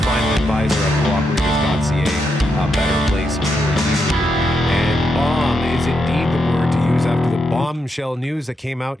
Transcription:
0.02 fingered electric bass D2, clean electric guitar D3 A3 D4, kick, open hi-hat
0.37 fingered electric bass D2, clean electric guitar D3 A3, kick
0.70 clean electric guitar D3 A3, snare, open hi-hat
1.04 clean electric guitar D3 A3
1.37 fingered electric bass D2, clean electric guitar D3 A3 D4, kick, open hi-hat
1.72 clean electric guitar D3 A3
2.06 clean electric guitar D3 A3, snare, open hi-hat
2.40 fingered electric bass C2, clean electric guitar D3 A3, kick
2.74 fingered electric bass D2, clean electric guitar D3 A3 D4, kick, open hi-hat
3.08 fingered electric bass D2, distorted electric guitar D3 A3, kick
3.42 clean electric guitar D3 A3, snare
3.76 clean electric guitar D3 A3, snare
3.95 snare
4.08 fingered electric bass E1, distorted electric guitar E2 B2, clean electric guitar E3 G3 B3, kick, floor tom
4.13 clean electric guitar E4

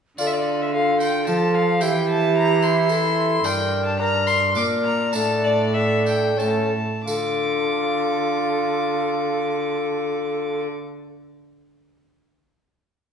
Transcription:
0.18 cello D3, bassoon F4, recorder A4, violin D5, tambourine
0.26 violin E5
0.33 violin D5
0.62 violin E5
0.73 bassoon F4, recorder A4, violin F5
1.00 violin G5, tambourine
1.27 cello F3, bassoon F4, recorder A4, violin A5, tambourine
1.54 violin F5
1.81 cello E3, bassoon E4, recorder G4, violin G5, tambourine
2.09 violin A5
2.37 violin A#5
2.62 violin C6, tambourine
2.89 recorder A4, tambourine
3.44 cello G2, bassoon D4, recorder A#4, violin G5, tambourine
3.85 violin A5
3.99 bassoon D4, recorder A#4, violin A#5
4.26 violin C6, tambourine
4.55 cello A#2, bassoon D4, recorder A#4, violin D6, tambourine
4.84 violin A#5
5.13 cello A2, bassoon D4, recorder A4, violin A5, tambourine
5.44 violin D5
5.74 bassoon D4, recorder A4, violin E5
6.06 violin G5, tambourine
6.38 cello A2, bassoon C#4, recorder A4, violin A5, tambourine
7.06 cello D3, bassoon F4, recorder A4, violin D6, tambourine

